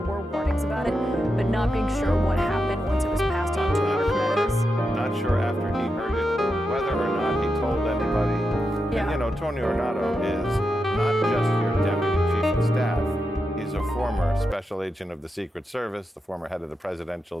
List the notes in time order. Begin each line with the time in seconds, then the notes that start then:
0.05 D#2
0.33 D#4
0.45 D2 D4
0.76 B3
0.85 C2 F#3 B3 E4 A4 C#5
0.90 C4
1.13 D#3 F3 A#3 D#4 G#4 C5
1.25 A#1
1.30 G3
1.55 A#3
1.64 G#1 C4
1.95 D4
2.06 F1 F3 A#3 D#4 G#4 C5
2.10 D#4
2.37 F4
2.46 G1
2.51 G4
2.76 A#3
2.87 C2 D#4
2.99 G#1
3.12 G1
3.19 G4
3.25 D#2
3.30 F4
3.57 G4
3.68 G2 D#3 D4 G4 G#4 A#4
3.73 G#4
3.97 A#4
4.07 G#2
4.11 C5
4.36 G#4
4.48 A#2
4.77 F3 A#3 D#4 G#4 D5
4.88 G#2
5.29 G2 F#3 B3 E4 A4 C#5
5.57 F3 A#3 D#4 G#4 C5
5.68 F2
5.74 C4
5.88 D#4
5.97 G4, muted upright bass stroke
6.09 D#2
6.13 A#4
6.38 G3 C4 F4 G#4 A#4 D5
6.49 F2 G4
6.66 G#4
6.77 G4, muted upright bass stroke
6.90 D#2 E3 A3 D4 G4 B4
6.95 F4
7.19 F3 A#3 D#4 G4 G#4 C5
7.31 D2
7.36 G#4
7.62 C4
7.71 C2
7.76 D#4
8.00 F3 A#3 D#4 G#4 C5
8.11 A#1
8.51 G#1 D#3 G#3 D4 A#4 G5
8.92 C2
9.32 D2
9.62 G3 C4 F4 A#4 D5
9.74 D#2
10.01 A#3
10.13 F2 G3 C4 D#4 F4 A#4 D5
10.28 D#2
10.41 A#1 G4
10.54 G2
10.59 G#4
10.84 G4
10.94 A2 A4
11.21 F3 A#3 D#4 G#4 C5
11.34 A#2 G4
11.62 A#3
11.74 G2 D#3 G#3 D4 D#4 G4 A#4
12.02 G4
12.13 F2 G#4
12.43 D#4
12.54 A#2 D#3 G#3 D4 G4 A#4
12.96 D#2 G#3 D4 D#4 G4
13.35 D2
13.76 C2 C6
13.89 A#5
13.99 G#5
14.10 G5
14.17 G1
14.21 F5
14.29 D5
14.40 A#4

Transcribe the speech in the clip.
were warnings about it, but not being sure what happened once it was passed on to Mark sure, Meadows. Not sure after he heard it whether or not he told anybody. Yeah. And you know, Tony Ornato is not just your deputy chief of staff. He's a former special agent of the Secret Service, the former head of the presidential